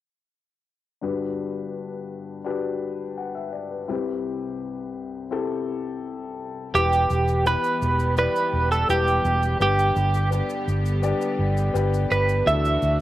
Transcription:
1.02 3.85 G1 soft
1.02 3.85 G2 soft
1.02 2.38 D4 medium
1.02 2.38 F#4 soft
1.02 2.38 G4 soft
1.02 2.39 B4 medium
2.44 3.81 D4 medium
2.44 3.81 F#4 medium
2.44 3.81 G4 medium
2.44 3.17 B4 medium
3.17 3.34 F#5 soft
3.35 3.52 E5 medium
3.53 3.70 D5 soft
3.71 3.88 B4 soft
3.88 6.71 C2 medium
3.88 6.71 C3 soft
3.88 5.24 C4 medium
3.88 5.24 E4 medium
3.88 5.24 G4 medium
3.88 5.25 B4 medium
5.31 6.67 C4 medium
5.31 6.67 E4 medium
5.31 6.68 G4 medium
5.31 6.68 A4 medium
6.74 7.04 E1 loud
6.74 7.78 E3 medium
6.74 9.58 E3 medium
6.74 9.58 G3 medium
6.74 7.42 B3 medium
6.74 9.58 B3 medium
6.74 7.42 E4 medium
6.74 7.43 G4 medium
6.74 12.42 G4 medium
6.74 7.47 G4 medium
6.74 7.43 B4 medium
6.74 shaker medium
6.93 shaker medium
7.10 7.54 E1 loud
7.10 shaker soft
7.28 shaker soft
7.45 8.14 B3 medium
7.45 8.14 E4 medium
7.45 8.14 G4 medium
7.45 8.14 B4 medium
7.45 shaker medium
7.64 shaker soft
7.82 8.26 E1 medium
7.82 shaker soft
7.99 shaker soft
8.17 8.85 B3 medium
8.17 8.85 E4 medium
8.17 8.86 G4 medium
8.17 8.71 B4 medium
8.17 8.86 D5 medium
8.17 shaker soft
8.36 shaker soft
8.53 8.83 E1 medium
8.72 8.90 A4 medium
8.72 shaker soft
8.89 9.19 E1 medium
8.89 9.57 B3 medium
8.89 9.57 E4 medium
8.89 9.57 G4 medium
8.89 9.57 B4 medium
8.89 shaker medium
9.07 shaker soft
9.25 9.54 E1 medium
9.25 shaker soft
9.43 shaker soft
9.60 9.90 G1 loud
9.60 10.64 G2 medium
9.60 12.44 D3 medium
9.60 12.44 G3 medium
9.60 10.28 B3 medium
9.60 12.44 B3 medium
9.60 10.28 D4 medium
9.60 10.28 G4 medium
9.60 10.29 G4 medium
9.60 10.29 B4 medium
9.60 shaker medium
9.79 shaker medium
9.96 10.40 G1 loud
9.96 shaker soft
10.14 shaker soft
10.31 10.99 B3 medium
10.31 10.99 D4 medium
10.31 11.00 G4 medium
10.31 11.00 B4 medium
10.31 shaker medium
10.50 shaker soft
10.68 11.12 G1 medium
10.68 shaker soft
10.86 shaker soft
11.02 11.71 B3 medium
11.02 11.71 D4 medium
11.02 11.71 G4 medium
11.02 11.71 D5 medium
11.02 shaker medium
11.21 shaker soft
11.39 11.68 G1 medium
11.57 shaker soft
11.74 12.04 G1 medium
11.74 12.42 B3 medium
11.74 12.42 D4 medium
11.74 12.43 G4 medium
11.74 12.43 B4 medium
11.74 shaker medium
11.94 shaker soft
12.11 12.40 G1 medium
12.11 12.48 B4 medium
12.11 shaker soft
12.29 shaker soft
12.45 12.76 D2 loud
12.45 13.01 D3 medium
12.45 13.01 E3 medium
12.45 13.01 A3 medium
12.45 13.01 D4 medium
12.45 13.01 E4 medium
12.45 13.01 F#4 medium
12.45 13.01 A4 medium
12.45 13.01 E5 loud
12.45 shaker medium
12.65 shaker medium
12.82 13.01 D2 medium
12.82 shaker soft

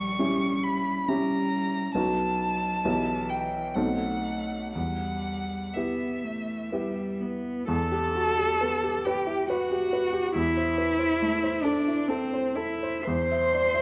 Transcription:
0.00 0.18 A#1 medium
0.00 1.04 G3 medium
0.00 0.65 C#6 loud
0.19 1.04 C#4 medium
0.19 1.04 E4 medium
0.19 1.04 G4 medium
0.64 1.10 B5 medium
1.08 1.93 G3 medium
1.08 1.91 C#4 medium
1.08 1.91 E4 medium
1.08 1.92 G4 medium
1.08 1.93 A#5 loud
1.94 2.82 B1 medium
1.94 2.86 F#3 medium
1.94 2.80 B3 soft
1.94 2.81 D#4 soft
1.94 2.81 F#4 soft
1.94 3.31 A5 loud
2.84 3.73 B1 medium
2.84 3.76 E3 medium
2.84 3.72 B3 soft
2.84 3.72 E4 soft
2.84 3.73 G4 soft
3.30 3.77 G5 medium
3.75 4.72 B1 medium
3.75 4.75 A3 medium
3.75 4.71 C4 soft
3.75 4.71 D#4 soft
3.75 4.71 A4 soft
3.75 4.72 F#5 medium
4.73 5.74 E2 medium
4.73 5.75 G3 medium
4.73 5.75 F#5 medium
5.74 6.25 B3 medium
5.74 6.68 B3 soft
5.74 6.69 E4 soft
5.74 6.69 G4 soft
5.74 7.19 E5 medium
6.23 6.73 A3 medium
6.71 7.22 G3 medium
6.71 7.64 B3 soft
6.71 7.64 E4 soft
6.71 7.65 G4 soft
7.20 7.67 B3 medium
7.68 10.32 E2 medium
7.68 9.06 A4 loud
7.68 9.01 A5 loud
7.92 8.29 G4 medium
8.15 8.38 F#4 medium
8.38 8.74 G4 medium
8.61 8.97 B3 medium
8.83 9.19 G4 medium
9.05 9.49 G4 medium
9.05 9.41 B4 medium
9.05 9.50 G5 medium
9.27 9.62 E4 medium
9.48 10.34 F#4 medium
9.48 9.85 B4 medium
9.48 10.34 F#5 medium
9.71 10.06 G4 medium
9.93 10.27 B4 medium
10.13 10.35 G4 medium
10.35 13.01 E2 medium
10.35 11.64 E4 loud
10.35 11.66 E5 loud
10.57 10.92 C5 medium
10.78 11.00 B4 soft
10.99 11.34 C5 medium
11.22 11.57 A3 medium
11.43 11.78 C5 medium
11.63 12.10 D4 medium
11.63 12.00 A4 medium
11.63 12.09 D5 medium
11.88 12.23 E4 medium
12.08 12.57 C4 medium
12.08 12.47 A4 medium
12.08 12.57 C5 medium
12.34 12.72 C5 medium
12.55 13.06 E4 medium
12.55 12.96 A4 medium
12.55 13.05 E5 medium
12.83 13.06 C5 medium
13.04 13.81 E2 medium
13.04 13.81 C5 loud
13.04 13.81 C6 loud
13.31 13.65 E5 soft
13.54 13.74 D5 soft
13.74 13.81 E5 medium

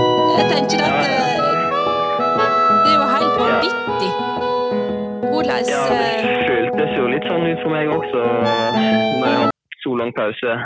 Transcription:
0.00 0.31 B2 medium
0.00 0.33 D#3 medium
0.00 0.34 B3 medium
0.00 0.16 D#4 medium
0.00 0.34 F#4 medium
0.00 0.35 B5 loud
0.17 0.33 D#4 medium
0.35 0.82 E2 medium
0.35 3.86 E3 medium
0.35 0.68 G#3 medium
0.35 1.17 B3 medium
0.35 1.86 G#4 medium
0.35 0.53 G#5 loud
0.68 2.69 G#3 soft
0.68 1.23 G5 loud
0.85 1.32 E2 medium
1.17 2.18 B3 medium
1.22 1.42 G#5 medium
1.36 1.83 E2 medium
1.41 1.70 E5 loud
1.71 2.17 D5 medium
1.86 2.33 E2 medium
1.86 3.88 G#4 medium
2.19 3.20 B3 medium
2.19 2.36 E5 medium
2.35 2.83 E2 medium
2.35 2.45 A4 medium
2.35 2.47 C#5 medium
2.35 3.23 E5 loud
2.70 4.71 G#3 soft
2.85 3.33 E2 medium
3.20 4.18 B3 medium
3.20 3.37 D5 medium
3.36 3.84 E2 medium
3.36 3.91 A#4 medium
3.87 4.35 E2 medium
3.87 5.90 G#4 medium
3.87 4.40 B4 medium
4.19 5.22 B3 medium
4.36 4.85 E2 medium
4.41 4.87 B4 medium
4.71 6.39 G#3 medium
4.89 5.36 E2 medium
5.23 6.22 B3 medium
5.40 5.87 E2 medium
5.90 6.37 E2 medium
5.90 6.38 G#4 medium
6.23 7.23 B3 medium
6.41 6.88 E2 medium
6.73 8.40 G#3 medium
6.91 7.38 E2 medium
7.25 8.23 B3 medium
7.42 7.89 E2 medium
7.91 8.38 E2 medium
7.91 8.40 G#4 medium
8.25 8.43 B3 medium
8.41 8.89 A2 medium
8.41 8.79 A5 loud
8.74 9.51 A3 medium
8.74 9.28 G5 medium
8.92 9.39 A2 medium
9.25 9.51 C#4 medium
9.25 9.47 A5 medium
9.42 9.51 A2 medium
9.42 9.51 E5 loud

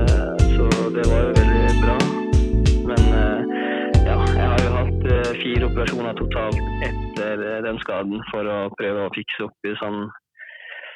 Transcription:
0.00 0.38 F3 medium
0.00 0.38 C4 medium
0.00 0.39 E4 medium
0.00 0.40 G4 medium
0.00 0.40 A4 medium
0.07 kick medium
0.07 closed hi-hat loud
0.07 sleigh bells medium
0.38 0.66 G1 medium
0.38 0.92 F3 medium
0.38 0.93 C4 medium
0.38 0.71 E4 medium
0.38 0.72 G4 medium
0.38 0.72 A4 loud
0.38 0.56 F5 medium
0.38 0.56 F6 medium
0.38 kick medium
0.38 closed hi-hat medium
0.38 shaker medium
0.38 sleigh bells medium
0.72 snare loud
0.72 closed hi-hat medium
0.72 sleigh bells medium
0.91 1.03 E4 medium
0.91 1.03 A4 medium
1.03 1.20 F1 medium
1.03 1.22 G4 medium
1.03 1.22 C5 medium
1.03 closed hi-hat medium
1.03 shaker medium
1.03 sleigh bells medium
1.23 1.37 A4 medium
1.23 1.54 E5 medium
1.36 1.89 G1 loud
1.36 1.44 A3 medium
1.36 2.40 D4 medium
1.36 2.41 F#4 medium
1.36 2.17 A4 loud
1.36 2.41 A4 loud
1.36 2.16 A5 loud
1.36 kick loud
1.36 closed hi-hat medium
1.36 sleigh bells medium
1.42 2.43 B3 medium
1.68 shaker medium
1.68 sleigh bells medium
2.00 snare loud
2.00 closed hi-hat medium
2.00 sleigh bells medium
2.33 kick medium
2.33 snare soft
2.33 shaker soft
2.33 sleigh bells medium
2.53 2.63 A1 medium
2.65 kick medium
2.65 closed hi-hat loud
2.65 sleigh bells medium
2.85 muted fingered electric bass stroke soft
2.96 3.24 G1 medium
2.96 3.51 B3 medium
2.96 3.51 D4 medium
2.96 3.30 F#4 medium
2.96 3.30 A4 medium
2.96 3.15 F#5 medium
2.96 3.16 F#6 medium
2.96 kick medium
2.96 closed hi-hat medium
2.96 shaker medium
2.96 sleigh bells medium
3.48 3.61 B4 medium
3.48 3.61 F#5 medium
3.61 3.80 A4 medium
3.61 3.80 D5 medium
3.81 4.12 F#4 medium
3.81 4.12 B4 medium
3.92 5.06 F1 loud
3.92 4.97 F3 medium
3.92 4.97 C4 medium
3.92 4.98 E4 medium
3.92 4.98 G4 medium
3.92 4.74 G4 medium
3.92 4.98 A4 medium
3.92 4.74 G5 loud
3.92 kick loud
3.92 closed hi-hat medium
4.27 closed hi-hat medium
4.58 snare loud
4.58 closed hi-hat medium
5.10 5.21 A1 medium
5.10 kick loud
5.24 closed hi-hat loud
5.54 5.82 G1 medium
5.54 6.09 F3 medium
5.54 6.09 C4 medium
5.54 5.88 E4 medium
5.54 5.88 G4 medium
5.54 5.88 A4 medium
5.54 5.73 F5 medium
5.54 5.73 F6 medium
5.54 kick medium
5.88 snare loud
5.88 closed hi-hat medium
6.07 6.20 E4 medium
6.07 6.19 A4 medium
6.20 6.36 F1 medium
6.20 6.38 G4 medium
6.20 6.38 C5 medium
6.39 6.53 A4 medium
6.39 6.70 E5 medium
6.51 7.05 G1 loud
6.51 6.60 A3 medium
6.51 7.57 D4 medium
6.51 7.57 F#4 medium
6.51 7.32 A4 medium
6.51 7.57 A4 loud
6.51 7.31 A5 loud
6.51 kick loud
6.51 closed hi-hat medium
6.59 7.60 B3 medium
6.85 closed hi-hat medium
7.17 snare loud
7.17 closed hi-hat medium
7.49 snare soft
7.69 7.79 A1 medium
7.83 closed hi-hat loud
8.02 muted fingered electric bass stroke soft
8.12 8.56 G1 loud
8.12 8.67 B3 medium
8.12 8.67 D4 medium
8.12 8.46 F#4 medium
8.12 8.46 A4 medium
8.12 8.31 F#5 medium
8.12 8.32 F#6 medium
8.46 closed hi-hat medium
8.64 8.77 B4 medium
8.64 8.77 F#5 medium
8.77 8.96 A4 medium
8.77 8.96 D5 medium
8.97 9.28 F#4 soft
8.97 9.28 B4 medium
8.97 snare medium

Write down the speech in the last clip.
så det var jo veldig bra. Men ja, jeg har jo hatt fire operasjoner totalt etter den skaden for å prøve å fikse opp i sånn